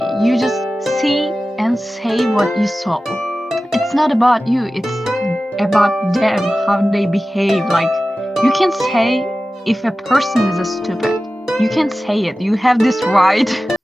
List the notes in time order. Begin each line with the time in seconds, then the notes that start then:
Already playing: A2 E3 G3 C4 G4 E5
0.20 G3
0.41 E3 G4 A4
0.86 C4 C5
1.08 E2 G3
1.73 E3
2.09 G#4
2.19 C4 A4
2.39 D3 F4 C5
2.87 C4
3.06 A3 F4 D5
3.51 F4 E5
3.72 A2 C4 F5
4.40 C3
4.84 B2 A4
5.06 A2 C4 C5
5.52 G3
5.72 E3 G4 D5
6.16 C4 C5
6.37 E2 G3 E5
7.05 E3
7.49 C4 D5
7.70 A2 C4 E5
8.17 G3
8.36 E3 G4 D5
8.80 C4 C5
9.03 E2 G3
9.59 B4
9.69 E3
10.06 C#5
10.15 C4 D5
10.36 F2 F3 A3 D#4 F4 D#5
10.82 A3
11.03 F3 F4 A4
11.48 D#4 C5
11.70 C3 A3
12.36 F3
12.80 D#4 A4
13.01 F2 D#4 C5
13.46 A3
13.68 F3 F4 D5